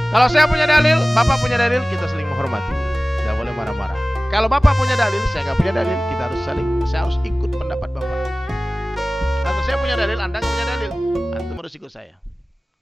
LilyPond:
<<
  \new Staff \with { instrumentName = "Trumpet" } { \time 4/4 \key bes \minor \tempo 4 = 124 bes'8 f''4 ees''2 des''8~ | des''8 c''8 bes'8 des''4. aes'8 bes'8 | c''4 r8 c''4. bes'8 a'8~ | a'2. r4 |
r8 ges'4 aes'4 bes'4 c''8 | des''4 r8 bes'4 r4. | }
  \new Staff \with { instrumentName = "Cuban tres" } { \time 4/4 \key bes \minor bes'8 f'4 bes'8 f'8 bes'4 ges'8 | bes4 ges'4 bes'8 ges'4 bes'8~ | bes'8 g'4 bes'8 g'8 bes'4 f'8 | a4 f'4 a'8 f'4 c''8 |
r8 c'8 ges'8 ges'4 des''4 aes'8 | des'8 f'4 des'4 f'8 des''8 ges'8 | }
  \new Staff \with { instrumentName = "Upright bass" } { \clef bass \time 4/4 \key bes \minor bes,,4. bes,4. ges,4~ | ges,4. des,4. c,4~ | c,4. g,4. f,4~ | f,4. c,4. c,4~ |
c,4. aes,,4. des,4~ | des,4. des,4 des,8 ees,4 | }
>>